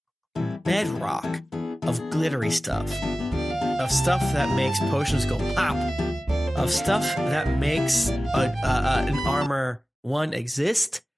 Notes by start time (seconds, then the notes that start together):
0.35 A2 E3 G3 C4 E4 A4
0.65 A2 E3 G3 C4 E4 A4
0.82 G3 C4 E4 A4
0.95 A2 E3 G3 C4 E4 A4
1.23 A2 E3 G3 C4 E4 A4
1.52 E3 B3 D4 G#4
1.82 E3 B3 D4 G#4
1.99 B3 D4 G#4
2.11 E3 B3 D4 G#4
2.42 E3 B3 D4 G#4
2.70 G1 D3 F3 B3 D4 G4
2.90 E5
3.02 D3 F3 B3 D4 G4
3.19 B3 D4 G4
3.31 D2 D3 F3 B3 D4 G4 D5
3.51 F5
3.61 D3 F3 B3 D4 G4
3.80 G5
3.90 C2 C3 G3 A#3 E4 G4 A5
4.08 G5
4.21 C3 G3 A#3 E4 G4
4.38 A#3 E4 G4 A#5
4.50 G2 C3 G3 A#3 E4 G4
4.67 A5
4.80 C3 G3 A#3 E4 G4
4.99 G5
5.08 G1 D3 F3 B3 D4 G4 E5
5.39 D3 F3 B3 D4 G4 D5
5.57 B3 D4 G4
5.69 D2 D3 F3 B3 D4 G4 F5
5.88 E5
5.98 D3 F3 B3 D4 G4
6.27 D2 D3 F3 C4 D4 A4 D5
6.47 C5
6.56 D3 F3 C4 D4 A4
6.74 C4 D4 A4 F5
6.86 G1 D3 F3 B3 D4 G4
7.03 C5
7.16 D3 F3 B3 D4 G4 D5
7.33 A#4
7.45 C2 C3 G3 A#3 E4 G4
7.66 E5
7.74 C2 C3 G3 A#3 E4 G4
7.93 A#3 E4 G4
8.04 A#1 C3 G3 A#3 E4 G4 D5
8.25 F5
8.33 A1 C3 G3 A#3 E4 G4
8.55 G5
8.64 G1 D3 F3 B3 D4 G4 A5
8.83 G5
8.94 D3 F3 B3 D4 G4
9.11 B3 D4 G4 B5
9.22 D2 D3 F3 B3 D4 G4
9.42 A5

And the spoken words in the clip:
bedrock of glittery stuff, of stuff that makes potions go pop, of stuff that makes a, uh, uh, an armor one exist